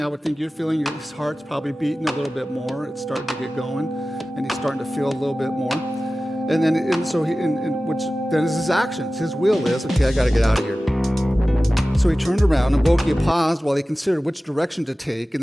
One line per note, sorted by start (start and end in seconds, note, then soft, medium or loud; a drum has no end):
0.26 9.92 A3 medium
0.26 9.92 C4 medium
0.26 5.07 B4 medium
0.26 9.92 G5 medium
0.26 kick loud
0.87 clap loud
2.08 clap loud
2.25 kick medium
2.69 kick loud
3.16 kick loud
3.16 clap soft
3.29 clap loud
4.20 kick loud
4.51 clap loud
4.68 kick medium
5.11 9.92 C5 medium
5.11 kick loud
5.72 clap loud
6.93 clap loud
7.10 kick loud
9.53 snare soft
9.66 snare medium
9.89 snare medium
9.96 10.55 A1 medium
9.96 13.31 G3 medium
9.96 13.31 C4 medium
9.96 13.31 G4 medium
9.96 13.31 A4 medium
9.96 kick loud
9.96 closed hi-hat medium
9.96 crash medium
10.44 closed hi-hat medium
10.57 11.45 C4 medium
10.57 11.45 E4 medium
10.57 11.45 G4 medium
10.57 11.45 B4 medium
10.57 clap loud
10.57 closed hi-hat medium
10.87 11.32 C2 medium
11.04 closed hi-hat medium
11.17 closed hi-hat medium
11.35 11.76 A1 medium
11.48 11.66 C4 medium
11.48 11.66 E4 medium
11.48 11.66 G4 medium
11.48 11.66 B4 medium
11.64 closed hi-hat medium
11.78 12.23 C2 medium
11.78 clap loud
11.78 closed hi-hat medium
11.95 kick loud
12.25 cross-stick soft
12.25 closed hi-hat medium
12.38 kick loud
12.38 closed hi-hat medium
12.56 12.83 A1 medium
12.86 13.13 C2 medium
12.86 kick loud
12.86 cross-stick medium
12.86 clap soft
12.86 closed hi-hat medium
12.99 13.31 C4 medium
12.99 13.31 E4 medium
12.99 13.31 G4 medium
12.99 13.31 B4 medium
12.99 clap loud
12.99 closed hi-hat medium
13.16 13.27 G1 medium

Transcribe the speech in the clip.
I would think you're feeling his heart's probably beating a little bit more. It's starting to get going, and he's starting to feel a little bit more. And then, and so he, and, and which then is his actions. His will is, okay, I got to get out of here. So he turned around, and Bokia paused while he considered which direction to take, and